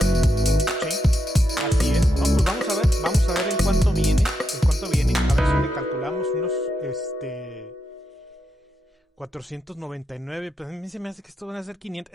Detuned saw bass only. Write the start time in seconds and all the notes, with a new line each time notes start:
0.01 F#1
0.15 E1
0.23 G#1
0.46 G#1
1.80 B1
1.94 A1
2.03 C#2
2.25 C#2
3.59 F#1
3.73 E1
3.82 G#1
4.04 G#1
4.93 B1
5.38 C#2